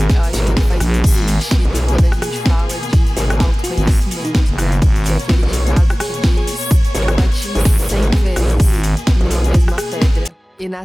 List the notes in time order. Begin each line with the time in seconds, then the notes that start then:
Already playing: B2 A#3 A#4
0.00 shaker
0.09 G#4, kick, snare, closed hi-hat, ride, shaker
0.23 open hi-hat, shaker
0.33 G#1, open hi-hat, shaker
0.47 closed hi-hat, shaker
0.57 G#1 G#4, kick, snare, closed hi-hat, ride, shaker
0.70 closed hi-hat, shaker
0.80 A#1, cross-stick, open hi-hat, shaker
0.94 closed hi-hat, shaker
1.04 G#1 G#4, kick, closed hi-hat, crash, ride, shaker
1.18 closed hi-hat, shaker
1.28 open hi-hat, shaker
1.41 closed hi-hat, shaker
1.51 kick, snare, closed hi-hat, ride, shaker
1.65 B1, closed hi-hat
1.75 open hi-hat, shaker
1.88 closed hi-hat, shaker
1.98 kick, closed hi-hat, ride, shaker
2.12 cross-stick, shaker
2.22 G#4, cross-stick, open hi-hat, shaker
2.36 closed hi-hat, shaker
2.46 kick, snare, closed hi-hat, ride, shaker
2.59 closed hi-hat
2.69 open hi-hat, shaker
2.83 closed hi-hat, shaker
2.93 kick, closed hi-hat, ride, shaker
3.07 closed hi-hat, shaker
3.17 G#1, open hi-hat, shaker
3.30 cross-stick, closed hi-hat, shaker
3.40 kick, snare, closed hi-hat, ride, shaker
3.54 closed hi-hat
3.64 F#4, open hi-hat, shaker
3.77 G#1, closed hi-hat, shaker
3.87 kick, snare, closed hi-hat, ride, shaker
4.01 open hi-hat, shaker
4.11 open hi-hat, shaker
4.25 D#4, closed hi-hat, shaker
4.35 D#4, kick, snare, closed hi-hat, ride, shaker
4.48 F#1, closed hi-hat
4.58 cross-stick, open hi-hat, shaker
4.72 closed hi-hat, shaker
4.82 G#1 C#5, kick, closed hi-hat, ride, shaker
4.96 closed hi-hat, shaker
5.06 open hi-hat, shaker
5.19 closed hi-hat, shaker
5.29 kick, snare, closed hi-hat, ride, shaker
5.43 B1, closed hi-hat
5.53 open hi-hat, shaker
5.67 closed hi-hat, shaker
5.76 kick, closed hi-hat, ride, shaker
5.90 cross-stick, shaker
6.00 G#4, cross-stick, open hi-hat, shaker
6.14 closed hi-hat, shaker
6.24 kick, snare, closed hi-hat, ride, shaker
6.37 G#4, closed hi-hat
6.47 open hi-hat, shaker
6.61 closed hi-hat, shaker
6.71 kick, closed hi-hat, ride, shaker
6.85 closed hi-hat, shaker
6.94 G#1, open hi-hat, shaker
7.08 cross-stick, closed hi-hat, shaker
7.18 kick, snare, closed hi-hat, ride, shaker
7.32 closed hi-hat, shaker
7.42 open hi-hat, shaker
7.55 G#1 G#4, closed hi-hat, shaker
7.65 G#1 G#4, kick, snare, closed hi-hat, ride, shaker
7.79 G#1, open hi-hat, shaker
7.89 G#1, open hi-hat, shaker
8.03 closed hi-hat, shaker
8.12 G#4, kick, snare, closed hi-hat, ride, shaker
8.26 closed hi-hat
8.36 A#1, cross-stick, open hi-hat, shaker
8.50 closed hi-hat, shaker
8.60 G#1 G#4, kick, closed hi-hat, ride, shaker
8.73 closed hi-hat, shaker
8.83 open hi-hat, shaker
8.97 closed hi-hat, shaker
9.07 kick, snare, closed hi-hat, ride, shaker
9.21 B1, closed hi-hat
9.31 open hi-hat, shaker
9.44 closed hi-hat, shaker
9.54 kick, closed hi-hat, ride, shaker
9.68 cross-stick, shaker
9.78 G#4, cross-stick, open hi-hat, shaker
9.92 closed hi-hat, shaker
10.02 kick, snare, closed hi-hat, ride, shaker
10.15 closed hi-hat